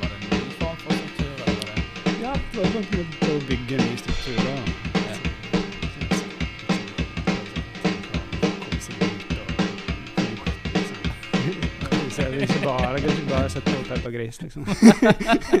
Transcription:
0.03 kick, ride
0.22 snare, ride
0.32 kick, snare, ride
0.50 snare, ride
0.60 kick, snare, ride
0.79 ride
0.90 snare, ride
1.08 ride
1.19 kick, ride
1.38 snare, ride
1.47 kick, snare, ride
1.66 ride
1.76 kick, snare, ride
1.96 snare, ride
2.06 snare, ride
2.24 ride
2.34 kick, ride
2.54 snare, ride
2.64 kick, snare, ride
2.83 ride
2.92 kick, snare, ride
3.12 ride
3.22 snare, ride
3.40 ride
3.51 kick, ride
3.69 ride
3.79 snare, ride
3.97 ride
4.08 kick, crash
4.27 ride
4.38 snare, ride
4.57 ride
4.67 kick, snare, ride
4.85 kick, ride
4.95 snare, ride
5.14 snare, ride
5.25 kick, ride
5.43 snare, ride
5.53 snare, ride
5.72 ride
5.82 kick, ride
6.01 kick, ride
6.11 snare, ride
6.30 snare, ride
6.40 kick, ride
6.59 ride
6.69 snare, ride
6.88 ride
6.98 kick, snare, ride
7.17 kick, ride
7.27 snare, ride
7.46 ride
7.56 kick, ride
7.75 snare, ride
7.84 snare, ride
8.03 ride
8.14 kick, ride
8.32 kick, snare, ride
8.43 snare, ride
8.62 snare, ride
8.72 kick, ride
8.91 snare, ride
9.01 snare, ride
9.20 ride
9.30 kick, ride
9.49 kick, ride
9.59 snare, ride
9.78 snare, ride
9.88 kick, ride
10.06 ride
10.17 snare, ride
10.37 ride
10.46 kick, snare, ride
10.65 kick, snare, ride
10.75 snare, ride
10.94 ride
11.04 kick, ride
11.23 ride
11.33 snare, ride
11.52 ride
11.62 kick, ride
11.81 kick, ride
11.92 snare, ride
12.10 ride
12.21 kick, ride
12.39 ride
12.49 snare, ride
12.68 ride
12.78 kick, ride
12.97 kick, snare, ride
13.08 snare, ride
13.27 snare
13.34 kick, floor tom, ride
13.56 ride
13.66 snare, ride
13.85 ride
13.95 kick, ride

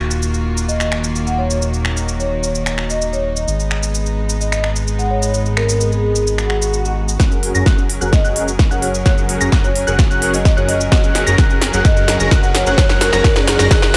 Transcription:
Already playing: D#1 D#3 A#3 F4 F#4
0.11 shaker
0.22 shaker
0.34 shaker
0.57 shaker
0.68 D#5, shaker
0.80 D#5, finger snap, shaker
0.92 finger snap
1.04 shaker
1.15 shaker
1.27 F#5, shaker
1.38 C#5
1.50 C#5, shaker
1.61 D#4, shaker
1.74 shaker
1.85 finger snap
1.97 shaker
2.08 shaker
2.20 C#5, shaker
2.31 C#5
2.43 shaker
2.55 shaker
2.66 finger snap, shaker
2.78 finger snap
2.90 D#5, shaker
3.02 shaker
3.13 C#5, shaker
3.24 D#5
3.36 shaker
3.47 G#1 G#3 B3, shaker
3.60 shaker
3.71 finger snap
3.83 shaker
3.95 shaker
4.06 shaker
4.29 shaker
4.41 D#5, shaker
4.52 D#5, finger snap, shaker
4.64 finger snap
4.76 shaker
4.88 shaker
4.99 F#5, shaker
5.11 C#5
5.22 C#5, shaker
5.34 shaker
5.46 shaker
5.57 A#4, finger snap
5.69 shaker
5.81 shaker
5.92 G#4, shaker
6.03 G#4
6.15 shaker
6.27 swell, shaker
6.38 finger snap, shaker
6.50 finger snap
6.62 shaker
6.74 shaker
6.85 shaker
7.08 shaker
7.19 F#1 F#3 C#4 F#4 G#4 A#4 F#5 F#6, kick, snare, riser, shaker
7.32 shaker
7.43 open hi-hat
7.55 F#1 C#4 F#4 G#4 A#4 A#5 A#6, shaker
7.66 F#1 C#4 F#4 G#4 A#4 F#5 F#6, kick, snare, shaker
7.78 shaker
7.90 open hi-hat
8.01 F#1 C#4 F#4 G#4 A#4 F#5 F#6, shaker
8.13 D#5, kick, snare, shaker
8.24 F#1 C#4 F#4 G#4 A#4 D#5 F#5 F#6, shaker
8.36 open hi-hat
8.48 shaker
8.59 kick, snare, shaker
8.71 F#1 C#4 F#4 G#4 A#4 F#5 F#6, shaker
8.82 C#5, open hi-hat
8.94 C#5, shaker
9.06 F#1 C#4 F#4 G#4 A#4 F#5 F#6, kick, snare, shaker
9.18 shaker
9.29 open hi-hat
9.41 F#1 C#4 F#4 G#4 A#4 A#5 A#6, shaker
9.52 F#1 C#4 F#4 G#4 A#4 F#5 F#6, kick, snare, shaker
9.64 C#5, shaker
9.75 C#5, open hi-hat
9.87 F#1 C#4 F#4 G#4 A#4 F#5 F#6, shaker
9.99 kick, snare, shaker
10.10 F#1 C#4 F#4 G#4 A#4 F#5 F#6, shaker
10.22 open hi-hat
10.34 D#5, open hi-hat, shaker
10.45 kick, snare, shaker
10.57 F#1 C#4 F#4 G#4 A#4 C#5 F#5 F#6, shaker
10.69 D#5, open hi-hat
10.81 shaker
10.92 F#1 C#4 F#4 G#4 A#4 F#5 F#6, kick, snare, shaker
11.04 shaker
11.15 snare, open hi-hat
11.27 F#1 C#4 F#4 G#4 A#4 A#5 A#6, shaker
11.38 F#1 C#4 F#4 G#4 A#4 F#5 F#6, kick, snare, shaker
11.50 shaker
11.62 snare, open hi-hat
11.73 F#1 C#4 F#4 G#4 A#4 F#5 F#6, shaker
11.85 F#1 C#4 F#4 G#4 A#4 D#5 F#5 F#6, kick, snare, shaker
11.96 D#5, shaker
12.08 snare, open hi-hat
12.20 F#1 C#4 F#4 G#4 A#4 A#5 A#6, shaker
12.31 F#1 C#4 F#4 G#4 A#4 F#5 F#6, kick, snare, shaker
12.43 F#5, shaker
12.55 C#5, snare, open hi-hat
12.66 F#1 C#4 F#4 G#4 A#4 C#5 F#5 F#6, shaker
12.78 F#1 C#4 F#4 G#4 A#4 F#5 F#6, kick, snare, shaker
12.89 snare, shaker
13.01 A#4, snare, open hi-hat
13.13 F#1 C#4 F#4 G#4 A#4 A#5 A#6, snare, shaker
13.24 F#1 C#4 F#4 G#4 A#4 F#5 F#6, kick, snare, shaker
13.36 G#4, snare, shaker
13.47 G#4, snare, open hi-hat
13.59 F#1 C#4 F#4 G#4 A#4 A#5 A#6, snare, shaker
13.71 F#1 C#4 F#4 G#4 A#4 F#5 F#6, kick, snare, shaker
13.82 snare, shaker

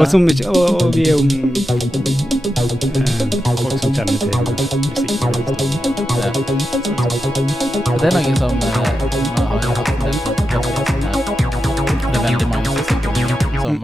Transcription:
0.29 C#3 E4, closed hi-hat
0.42 E3, closed hi-hat
0.54 C#4, open hi-hat
0.59 B4
0.68 G#3 C#5, closed hi-hat
0.80 B2, closed hi-hat
0.93 B2, closed hi-hat
1.05 C#3, open hi-hat
1.18 C#3, closed hi-hat
1.30 E3, closed hi-hat
1.43 C#4
1.55 G#3, open hi-hat
1.68 B2, closed hi-hat
1.81 B2, closed hi-hat
1.89 G#5
1.94 C#3, closed hi-hat
2.06 C#3, open hi-hat
2.19 E3, closed hi-hat
2.31 C#4, closed hi-hat
2.44 G#3, closed hi-hat
2.56 B2, open hi-hat
2.69 B2, closed hi-hat
2.81 C#3, closed hi-hat
2.95 C#3, closed hi-hat
3.07 E3, open hi-hat
3.20 C#4, closed hi-hat
3.32 G#3, closed hi-hat
3.45 B2, open hi-hat
3.57 B2, open hi-hat
3.70 C#3, closed hi-hat
3.82 C#3, closed hi-hat
3.95 E3, closed hi-hat
4.08 C#4, open hi-hat
4.21 G#3, closed hi-hat
4.33 B2, closed hi-hat
4.46 B2, closed hi-hat
4.58 C#3, open hi-hat
4.71 C#3, closed hi-hat
4.83 E3, closed hi-hat
4.96 C#4, closed hi-hat
5.08 G#3, open hi-hat
5.21 B2, closed hi-hat
5.34 B2, closed hi-hat
5.47 C#3
5.59 C#3, open hi-hat
5.72 E3, closed hi-hat
5.84 C#4, closed hi-hat
5.97 G#3, closed hi-hat
6.09 B2, open hi-hat
6.22 B2, closed hi-hat
6.34 C#3, closed hi-hat
6.47 C#3, closed hi-hat
6.59 E3, open hi-hat
6.73 C#4, closed hi-hat
6.85 G#3, closed hi-hat
6.98 B2, closed hi-hat
7.10 B2, open hi-hat
7.23 C#3, closed hi-hat
7.35 C#3, closed hi-hat
7.48 E3, open hi-hat
7.60 C#4, open hi-hat
7.74 G#3, closed hi-hat
7.86 B2, closed hi-hat
7.99 B2, closed hi-hat
8.11 C#3, open hi-hat
8.24 C#3, closed hi-hat
8.36 E3, kick, closed hi-hat
8.49 C#4, closed hi-hat
8.61 G#3, open hi-hat
8.74 B2, clap, closed hi-hat
8.86 B2, kick, clap, closed hi-hat
9.00 C#3, closed hi-hat
9.12 C#3, open hi-hat
9.25 E3, closed hi-hat
9.37 C#4, kick, closed hi-hat
9.50 G#3
9.62 B2, open hi-hat
9.75 B2, closed hi-hat
9.87 C#3, kick, clap, closed hi-hat
10.00 C#3, closed hi-hat
10.13 E3, open hi-hat
10.26 C#4, closed hi-hat
10.38 G#3, kick, closed hi-hat
10.51 B2, clap, closed hi-hat
10.63 B2, open hi-hat
10.76 C#3, closed hi-hat
10.88 C#3, kick, clap, closed hi-hat
11.01 E3, closed hi-hat
11.13 C#4, open hi-hat
11.27 G#3, closed hi-hat
11.39 B2, kick, closed hi-hat
11.52 B2, open hi-hat
11.64 C#3, kick, open hi-hat
11.77 C#3, closed hi-hat
11.89 E3, kick, clap, closed hi-hat
12.02 C#4, closed hi-hat
12.14 G#3, open hi-hat
12.27 B2, closed hi-hat
12.40 B2, kick, closed hi-hat
12.53 C#3, closed hi-hat
12.65 C#3, open hi-hat
12.77 E3, clap, closed hi-hat
12.89 C#4, kick, clap, closed hi-hat
13.03 G#3, closed hi-hat
13.15 B2, open hi-hat
13.28 B2, closed hi-hat
13.40 C#3, kick, closed hi-hat
13.53 C#3

